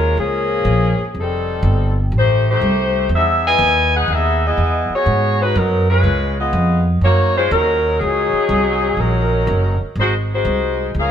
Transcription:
Already playing: D#2 G#3 C#4 F4 A#4
0.17 C#2 F3 A#3 C#4 G#4
0.65 A#1
0.99 muted upright bass stroke
1.14 F1
1.20 G3 C4 D#4 A4
1.63 G1
2.12 A1
2.18 A3 D#4 G4 C5
2.50 A3 D#4 G4 C5
2.61 C2
3.09 E2
3.16 B3 D#4 G#4 E5
3.47 E4 B4 D#5 G#5
3.58 D#2
3.95 D#4 G#4 B4 F#5
4.08 D#2
4.12 B3 D#4 G#4 E5
4.46 B3 E4 G#4 D#5
4.57 E2
4.90 muted upright bass stroke
4.94 B3 F#4 G#4 C#5
5.06 G#2
5.42 G#3 D#4 F#4 B4
5.55 F#2 F#3 B3 D#4 A#4
5.89 G#3 C#4 F4 B4
6.04 C#2
6.40 B3 F4 G#4 D#5
6.53 F2
7.01 F#2 A#3 D#4 F#4 C#5
7.37 G#3 C#4 F4 C5
7.51 D#2 F#3 C#4 D#4 A#4
8.00 C#2 F#3 C#4 D#4 G#4
8.33 muted upright bass stroke
8.49 C2
8.97 A#1 F#3 C#4 D#4 A#4
9.47 F#1
9.81 muted upright bass stroke
9.95 G#1 D#4 F#4 C5
10.00 G#3
10.33 G#3 D#4 F#4 C5
10.45 C2
10.95 C#2
10.99 C#4 G#4 A#4 F5

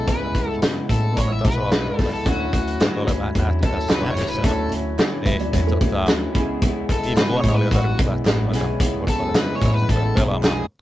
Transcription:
Already playing: B3 C#4 E4 G#4
0.07 C#2 C#3 G#3 B3 E4 B4, kick, closed hi-hat
0.35 C#2 G#3 B3 E4, kick, closed hi-hat
0.48 A4
0.62 C#3 G#3 B3 E4, snare, closed hi-hat
0.89 A2 G#3 B3 E4 A4, kick, closed hi-hat
1.16 A1 C#3 G#3 B3 E4 C#5, kick, closed hi-hat
1.32 E5
1.44 B1 G#3 B3 E4 B4, kick, closed hi-hat
1.70 C#3 G#3 B3 E4, snare, closed hi-hat
1.97 C#2 B3 E4 A4, kick, snare, open hi-hat
2.02 G#3
2.13 A4
2.24 D2 D3 F#3 A3 C#4 E4, kick, closed hi-hat
2.28 E4 F#4
2.53 D2 F#3 C#4, kick, closed hi-hat
2.67 closed hi-hat
2.80 D3 F#3 C#4 E4, snare, clap, closed hi-hat
3.07 D2 F#3 C#4 E4, kick, closed hi-hat
3.35 E2 D3 F#3 C#4 E4, kick, closed hi-hat
3.62 D2 F#3 C#4 E4 A4, kick, closed hi-hat
3.89 C#2 D3 F#3 C#4 E4 B4, snare, clap, closed hi-hat
4.11 C#5
4.16 C#2 F#3 C#4 E4, snare, closed hi-hat
4.28 B4
4.42 D2 D3 F#3 A3 C#4 E4, kick, closed hi-hat
4.46 E4 F#4 A4
4.70 D2 F#3 C#4 E4, closed hi-hat
4.98 D3 F#3 C#4 E4, snare, clap, closed hi-hat
5.25 D2 F#3 C#4 E4 E5, kick, closed hi-hat
5.39 D5, closed hi-hat
5.52 E2 D3 F#3 C#4 E4 C#5, kick, closed hi-hat
5.67 A4
5.80 D2 F#3 C#4 E4, kick, closed hi-hat
6.07 D3 F#3 C#4 E4, snare, clap, closed hi-hat
6.32 C#2 B3 C#4 E4, kick, closed hi-hat
6.38 G#3 G#4
6.62 C#3 G#3 B3 E4, kick, closed hi-hat
6.88 C#2 G#3 B3 E4 A4, kick, closed hi-hat
7.03 closed hi-hat
7.15 C#3 G#3 B3 E4 B4, snare, clap, closed hi-hat
7.37 C#5
7.43 A2 B3 E4, kick, closed hi-hat
7.47 G#3
7.54 B4
7.71 A1 C#3 G#3 B3 E4 F#4, kick, closed hi-hat
7.98 B1 G#3 B3 E4, kick, closed hi-hat
8.24 A1 C#3 G#3 B3 E4, snare, clap, closed hi-hat
8.50 B1 B3 C#4 E4, snare, closed hi-hat
8.55 G#3 G#4
8.79 C#2 C#3 G#3 B3 E4, kick, closed hi-hat
9.06 C#2 G#3 B3 E4 A4, kick, closed hi-hat
9.33 C#3 G#3 B3 E4 B4, snare, clap, closed hi-hat
9.55 C#5
9.60 A2 G#3 B3 E4, kick, closed hi-hat
9.74 B4
9.88 A1 C#3 G#3 B3 E4, kick, closed hi-hat
9.92 A4
10.15 B1 B3 C#4 E4 G#4, kick, closed hi-hat
10.19 G#3
10.42 C#3 G#3 B3 E4 G#4, snare, clap, closed hi-hat

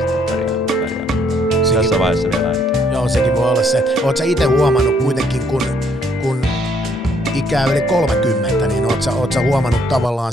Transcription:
Already playing: F1 F3 E4 C5
0.08 shaker
0.27 A3, closed hi-hat, shaker
0.48 shaker
0.68 C4 A4, cross-stick, closed hi-hat, shaker
0.88 shaker
1.09 E1 A3 A4, kick, cross-stick, closed hi-hat, shaker
1.30 shaker
1.50 F1 E4, closed hi-hat, shaker
1.72 shaker
1.91 A1 C4, cross-stick, closed hi-hat, shaker
2.12 shaker
2.32 A3 D5, cross-stick, closed hi-hat, shaker
2.54 shaker
2.74 C2 C3, closed hi-hat, shaker
2.94 shaker
3.15 C3 E4 C5, kick, closed hi-hat, shaker
3.36 shaker
3.56 A#3, closed hi-hat, shaker
3.76 shaker
3.96 D4 A#4, cross-stick, closed hi-hat, shaker
4.17 shaker
4.37 D2 A#3 G4, kick, closed hi-hat, shaker
4.58 shaker
4.79 E4, kick, closed hi-hat, shaker
5.00 C3, shaker
5.20 C2 D4, cross-stick, closed hi-hat, shaker
5.41 D2, shaker
5.60 C2 A#3, cross-stick, closed hi-hat, shaker
5.82 shaker
6.02 G1 D4, closed hi-hat, shaker
6.23 shaker
6.43 A1 A2 E4, kick, crash
6.65 shaker
6.83 G3, closed hi-hat, shaker
7.05 A1, kick, shaker
7.25 E4, cross-stick, closed hi-hat, shaker
7.46 shaker
7.66 C4 D5, cross-stick, closed hi-hat, shaker
7.88 shaker
8.07 A2 G3 C5, kick, closed hi-hat, shaker
8.29 shaker
8.48 C2 E4 A4, closed hi-hat, shaker
8.70 G4, shaker
8.89 G1 G3 E4, cross-stick, closed hi-hat, shaker
9.10 shaker
9.30 A1 C4, closed hi-hat, shaker
9.52 shaker
9.72 G1 G3 A4, kick, closed hi-hat, shaker
9.93 shaker

